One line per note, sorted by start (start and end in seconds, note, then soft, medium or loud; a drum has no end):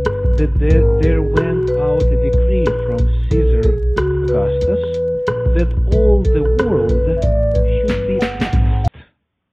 0.00 0.34 B4 medium
0.05 0.67 G1 medium
0.05 cross-stick medium
0.05 closed hi-hat medium
0.24 kick medium
0.38 closed hi-hat medium
0.55 kick medium
0.70 1.32 G#1 medium
0.70 1.04 A#4 loud
0.70 kick loud
0.70 closed hi-hat medium
1.03 1.33 G#4 medium
1.03 kick medium
1.03 closed hi-hat medium
1.35 1.97 B1 medium
1.35 1.69 F#4 medium
1.35 cross-stick loud
1.35 closed hi-hat medium
1.67 2.94 B4 medium
1.67 closed hi-hat medium
2.00 2.50 A#1 medium
2.00 kick medium
2.00 closed hi-hat loud
2.33 kick medium
2.33 closed hi-hat medium
2.53 muted upright bass stroke soft
2.66 3.28 A#1 medium
2.66 cross-stick medium
2.66 closed hi-hat medium
2.98 kick medium
2.98 closed hi-hat medium
3.31 3.93 B1 loud
3.31 3.65 A4 medium
3.31 kick loud
3.31 closed hi-hat medium
3.63 3.94 G#4 medium
3.63 kick medium
3.63 closed hi-hat medium
3.96 4.58 C#2 medium
3.96 4.30 F#4 medium
3.96 cross-stick loud
3.96 closed hi-hat loud
4.28 5.55 B4 medium
4.28 closed hi-hat medium
4.61 5.11 E2 medium
4.61 closed hi-hat medium
4.83 cross-stick soft
4.94 closed hi-hat medium
5.14 muted upright bass stroke soft
5.27 5.89 A#1 medium
5.27 cross-stick loud
5.27 closed hi-hat medium
5.46 kick medium
5.59 closed hi-hat medium
5.77 kick medium
5.91 6.54 B1 loud
5.91 6.06 B4 medium
5.91 kick loud
5.91 closed hi-hat medium
6.25 6.92 A4 medium
6.25 kick medium
6.25 closed hi-hat medium
6.45 cross-stick soft
6.58 7.19 F#1 medium
6.58 cross-stick loud
6.58 closed hi-hat loud
6.89 7.17 B4 medium
6.89 kick medium
6.89 closed hi-hat medium
7.17 7.22 E5 medium
7.22 7.72 A1 medium
7.22 7.56 D5 medium
7.22 kick medium
7.22 closed hi-hat loud
7.54 8.22 B4 medium
7.54 kick medium
7.54 closed hi-hat medium
7.75 muted upright bass stroke soft
7.88 8.50 G1 medium
7.88 snare soft
7.88 closed hi-hat medium
8.19 8.87 F#5 medium
8.19 snare medium
8.19 closed hi-hat medium
8.40 snare medium
8.40 closed hi-hat soft
8.53 8.88 G#1 loud
8.53 kick medium
8.53 closed hi-hat medium
8.84 8.88 F5 loud
8.84 closed hi-hat medium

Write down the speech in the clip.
that there went out a decree from Caesar Augustus that all the world should be taxed».